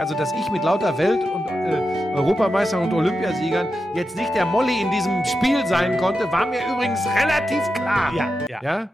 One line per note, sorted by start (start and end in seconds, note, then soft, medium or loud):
0.00 1.43 E3 soft
0.00 0.25 G4 soft
0.00 0.11 G5 soft
0.11 0.48 G3 soft
0.11 1.01 A5 soft
0.34 0.70 B3 soft
0.56 0.93 G3 soft
0.80 1.03 G4 soft
1.02 1.25 F#4 soft
1.02 1.49 G5 soft
1.26 1.48 G4 soft
1.47 4.12 F#2 soft
1.47 2.39 F#5 soft
1.71 2.07 A4 soft
1.94 2.29 D#4 soft
2.17 2.52 A4 soft
2.38 2.73 A3 soft
2.38 2.85 E5 soft
2.62 2.96 A4 soft
2.83 3.18 A3 soft
2.83 3.73 F#5 medium
3.07 3.41 F#3 soft
3.30 3.64 D#4 soft
3.51 3.86 A4 soft
3.72 3.94 G#4 soft
3.72 3.97 G#5 soft
3.95 4.17 A4 soft
4.17 6.78 E2 soft
4.17 4.86 A5 medium
4.39 4.74 B4 soft
4.62 4.96 G4 soft
4.83 5.18 B4 soft
4.83 5.05 G5 medium
5.04 5.40 B3 soft
5.04 5.49 F#5 medium
5.27 5.62 B4 soft
5.48 5.84 B3 soft
5.48 6.36 E5 medium
5.71 6.06 B2 soft
5.93 6.14 G4 soft
6.15 6.39 B4 soft
6.35 6.83 F#5 medium
6.39 6.60 A4 soft
6.60 6.82 B4 soft
6.82 8.47 G2 soft
6.82 7.29 G5 medium
7.06 7.41 B4 soft
7.27 7.64 G4 soft
7.27 7.89 E5 medium
7.52 7.86 B4 soft
7.75 8.09 B3 soft
7.96 8.30 B4 soft
8.16 8.47 B3 soft
8.16 8.25 D5 soft
8.23 8.30 E5 soft
8.28 8.47 D5 soft
8.40 8.47 D3 soft